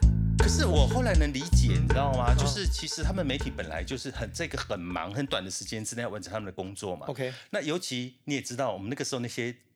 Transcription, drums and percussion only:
0.02 kick loud
0.02 closed hi-hat medium
0.39 kick loud
0.39 cross-stick loud
0.39 closed hi-hat loud
0.63 closed hi-hat medium
0.76 kick medium
0.76 open hi-hat medium
1.14 kick loud
1.14 closed hi-hat medium
1.52 kick medium
1.52 closed hi-hat medium
1.75 closed hi-hat soft
1.90 kick loud
1.90 cross-stick loud
1.90 closed hi-hat medium
2.14 closed hi-hat soft
2.27 kick medium
2.27 cross-stick medium
2.27 open hi-hat medium
2.50 closed hi-hat soft
2.64 kick loud
2.64 closed hi-hat medium
2.89 closed hi-hat medium
3.03 kick loud
3.03 closed hi-hat medium
3.39 kick loud
3.39 cross-stick loud
3.39 closed hi-hat medium
3.64 closed hi-hat soft
3.77 kick medium
3.77 open hi-hat medium
4.15 kick loud
4.15 closed hi-hat medium
4.53 kick medium
4.53 closed hi-hat medium
4.76 closed hi-hat soft
4.90 kick loud
4.90 cross-stick loud
4.90 closed hi-hat medium
5.14 closed hi-hat soft
5.28 kick loud
5.28 cross-stick medium
5.28 open hi-hat medium
5.50 closed hi-hat medium
5.65 kick loud
5.65 closed hi-hat medium
5.65 high tom soft
5.89 closed hi-hat medium
6.03 closed hi-hat medium
6.03 mid tom medium
6.25 mid tom medium
6.39 kick loud
6.39 closed hi-hat medium
6.39 mid tom medium
6.63 closed hi-hat soft
6.63 mid tom medium
6.77 floor tom medium
6.77 open hi-hat medium
7.01 floor tom medium

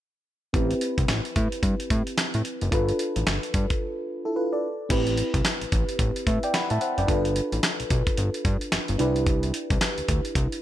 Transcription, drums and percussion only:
0.54 kick loud
0.54 closed hi-hat medium
0.71 closed hi-hat soft
0.81 closed hi-hat medium
0.98 kick medium
0.98 closed hi-hat medium
1.08 snare loud
1.08 clap medium
1.08 closed hi-hat medium
1.25 closed hi-hat soft
1.36 kick medium
1.36 closed hi-hat medium
1.52 closed hi-hat medium
1.63 kick medium
1.63 closed hi-hat medium
1.80 closed hi-hat medium
1.90 kick medium
1.90 closed hi-hat medium
2.07 closed hi-hat medium
2.18 snare loud
2.18 clap medium
2.18 closed hi-hat medium
2.34 closed hi-hat soft
2.45 closed hi-hat medium
2.61 closed hi-hat soft
2.72 kick loud
2.72 closed hi-hat medium
2.89 closed hi-hat soft
2.99 closed hi-hat medium
3.16 closed hi-hat medium
3.27 snare loud
3.27 clap medium
3.27 closed hi-hat medium
3.43 closed hi-hat soft
3.54 kick loud
3.54 closed hi-hat medium
3.70 kick medium
3.70 closed hi-hat medium
4.90 kick loud
4.90 closed hi-hat medium
4.90 crash medium
5.07 closed hi-hat medium
5.17 closed hi-hat medium
5.34 kick medium
5.34 closed hi-hat medium
5.45 snare loud
5.45 clap medium
5.45 closed hi-hat medium
5.61 closed hi-hat soft
5.72 kick loud
5.72 closed hi-hat medium
5.89 closed hi-hat medium
5.99 kick medium
5.99 closed hi-hat medium
6.16 closed hi-hat medium
6.27 kick medium
6.27 closed hi-hat medium
6.43 closed hi-hat medium
6.54 snare loud
6.54 clap medium
6.54 closed hi-hat medium
6.70 closed hi-hat medium
6.81 closed hi-hat medium
6.98 closed hi-hat soft
7.08 kick loud
7.08 closed hi-hat medium
7.25 closed hi-hat medium
7.36 closed hi-hat medium
7.52 closed hi-hat medium
7.63 snare loud
7.63 clap medium
7.63 closed hi-hat medium
7.80 closed hi-hat medium
7.90 kick loud
7.90 closed hi-hat medium
8.07 kick medium
8.07 closed hi-hat medium
8.17 closed hi-hat medium
8.34 closed hi-hat medium
8.45 kick medium
8.45 closed hi-hat medium
8.61 closed hi-hat medium
8.72 snare loud
8.72 clap medium
8.72 closed hi-hat medium
8.88 closed hi-hat medium
8.99 closed hi-hat medium
9.16 closed hi-hat soft
9.26 kick loud
9.26 closed hi-hat medium
9.43 closed hi-hat medium
9.54 closed hi-hat medium
9.70 kick loud
9.70 closed hi-hat medium
9.81 snare loud
9.81 clap medium
9.81 closed hi-hat medium
9.98 closed hi-hat soft
10.08 kick loud
10.08 closed hi-hat medium
10.25 closed hi-hat medium
10.35 kick medium
10.35 closed hi-hat medium
10.52 closed hi-hat medium

